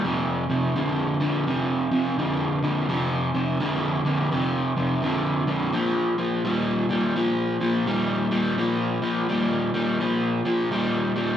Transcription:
X:1
M:4/4
L:1/8
Q:"Swing" 1/4=84
K:Bb
V:1 name="Overdriven electric guitar" clef=bass
[F,,C,] [F,,C,] [F,,D,] [F,,D,] [F,,C,] [F,,C,] [F,,D,] [F,,D,] | [F,,C,] [F,,C,] [F,,D,] [F,,D,] [F,,C,] [F,,C,] [F,,D,] [F,,D,] | [B,,F,] [B,,F,] [B,,G,] [B,,G,] [B,,F,] [B,,F,] [B,,G,] [B,,G,] | [B,,F,] [B,,F,] [B,,G,] [B,,G,] [B,,F,] [B,,F,] [B,,G,] [B,,G,] |]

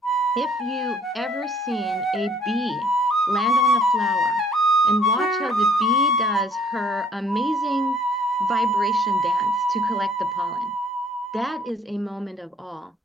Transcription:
X:1
M:3/4
L:1/16
Q:1/4=92
K:B
V:1 name="Flute"
b3 a g3 f e2 g2 | f3 e f g2 a b2 d'2 | c'3 b a3 g d'3 c' | F2 d'2 c'3 b a4 |
b12- | b12 |]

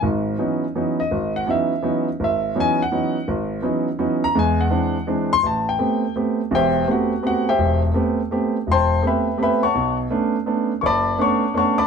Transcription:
X:1
M:3/4
L:1/8
Q:"Swing" 1/4=167
K:C#m
V:1 name="Grand piano"
z4 z d- | d f e3 z | e2 g f3 | z4 z ^a |
g f3 z =c' | [K:Ador] a g3 z2 | [Gceg]2 [Ff]2 [Ff] [Gceg]- | [Gceg] z4 z |
[cgac']2 [Begb]2 [Begb] [^cfa^c']- | [^cfa^c'] z4 z | [dab^c'd']2 [^cfac']2 [cfac'] [dabd'] |]
V:2 name="Grand piano"
[G,,,G,,]2 [E,F,B,CD] z [E,F,B,CD] z | G,,,2 [E,F,B,CD] z [E,F,B,CD] z | G,,,2 [E,F,B,CD] z [E,F,B,CD] z | G,,,2 [E,F,B,CD] z [E,F,B,CD] z |
[E,,G,]2 [E,G,=C=D] z [E,G,CD] z | [K:Ador] A,,,2 [A,B,CG] z [A,B,CG] z | [E,,,E,,]2 [A,B,CG] z [A,B,CG] z | E,,,2 [A,B,CG] z [A,B,CG] z |
E,,,2 [A,B,CG] z [A,B,CG] z | [B,,,B,,]2 [A,B,^CD] z [A,B,CD] z | F,,,2 [A,B,^CD] z [A,B,CD] z |]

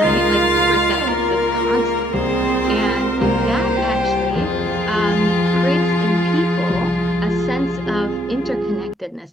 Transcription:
X:1
M:4/4
L:1/8
Q:1/4=52
K:Fm
V:1 name="Viola"
B2 B2 A B c2 | A8 |]
V:2 name="Violin"
f2 B2 c2 B G | F6- F z |]
V:3 name="Grand piano"
D,, [FB] [B,FB] [FB] C,, [FA] C,, [=EG] | F,, [FA] [CFA] [FA] C,, [FA] [CFA] [FA] |]
V:4 name="Cello"
F2 B,2 C2 B, G, | F,6- F, z |]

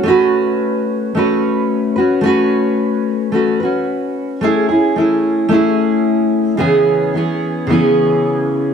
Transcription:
X:1
M:4/4
L:1/8
Q:"Swing 16ths" 1/4=110
K:A
V:1 name="Steel-string acoustic guitar"
[A,CFB]4 [A,CFB]3 [CFB] | [A,CFB]4 [A,CFB] [CFB]3 | [A,CEG] [CEG] [A,CEG]2 [A,CEG]4 | [C,E,B,CG]2 [E,B,CG]2 [C,E,B,CG]4 |]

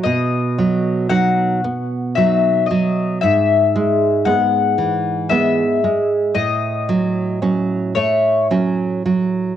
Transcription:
X:1
M:3/4
L:1/8
Q:1/4=57
K:B
V:1 name="Mandolin"
d2 f2 e d | [K:E] e2 f2 e2 | d3 c z2 |]
V:2 name="Nylon-string guitar" clef=bass
B,, F, [F,D] B, [F,D] F, | [K:E] G,, G, [G,B,] E, [G,B,] G, | A,, F, [F,C] A, [F,C] F, |]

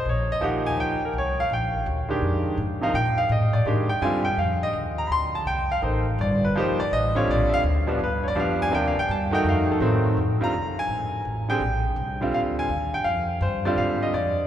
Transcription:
X:1
M:4/4
L:1/8
Q:"Swing" 1/4=166
K:Bbmix
V:1 name="Grand piano"
_d e _g a =g B d f | g2 z4 z f | g f e d z g a g | f e z b [_c'=c'] =a g f |
z2 d _c =c d e _d | d [=ef] z2 =B [_d=d] f a | (3g f g =a g f [_A=A] z2 | z b2 a3 z g- |
g3 z f a2 g | f2 c d f e d2 |]
V:2 name="Grand piano"
z2 [F,B,EG]3 z3 | z3 [E,A,DG]3 z [C,F,B,E] | z4 [E,A,DG] z [D,G,CF] z | z8 |
[B,E=Ac] z3 [F,B,EG] z2 [D,G,CF]- | [D,G,CF]2 z [F,G,_CD] z2 [F,G,=B,D]2 | [C,F,B,D] z2 [E,=A,E_G]3 [E,_G,A,C]2 | z [D,G,CF] z4 z [D,G,CA] |
z3 [D,G,CF]3 z2 | z3 [D,G,CF]3 z2 |]
V:3 name="Upright bass" clef=bass
B,,,2 E,,2 _D,, z C,,2 | B,,,2 D,,2 F,,2 A,, z | B,,2 =A,,2 _A,,2 G,,2 | F,,2 E,,2 D,,2 C,,2 |
=A,,,2 G,,,2 C,,2 A,,,2 | B,,, z D,,2 G,,2 F,,2 | E,, z G,,2 F,,2 =A,,2 | F,, z C,, z A,,,2 =A,,,2 |
B,,,2 C,,2 D,,2 E,,2 | F,,2 G,,2 A,,2 F,,2 |]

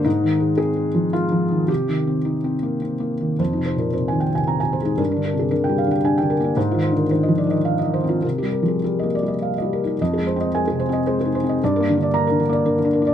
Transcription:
X:1
M:3/4
L:1/16
Q:1/4=111
K:Fdor
V:1 name="Felt piano"
E4 A4 F4 | G8 z4 | c E c B c a g a b a c E | B D B A B g f g a g B D |
c F c B c e d e f e c F | B G B A B e d e f e B G | e A c e a A c e c A c e | d B D, d b B D, d B D, B d |]
V:2 name="Felt piano" clef=bass
(3A,,2 E,2 A,2 (3C2 A,2 F,2 (3A,2 F,2 E,2 | (3C,2 E,2 C2 (3E2 C2 B,2 (3C2 B,2 E,2 | (3F,,2 C,2 B,,2 (3C,2 E,2 C,2 (3C2 C,2 A,2 | (3G,,2 D,2 C,2 (3D,2 G,2 D,2 (3D2 D,2 B,2 |
(3A,,2 E,2 D,2 (3E,2 F,2 E,2 (3E2 E,2 C2 | (3C,2 G,2 F,2 (3G,2 B,2 G,2- (3G,2 G,2 E2 | (3F,,2 A,2 C2 (3A,2 C,2 C2 (3A,2 E2 C2 | (3G,,2 B,2 D,2 (3B,2 D,2 B,2 (3D,2 D2 B,2 |]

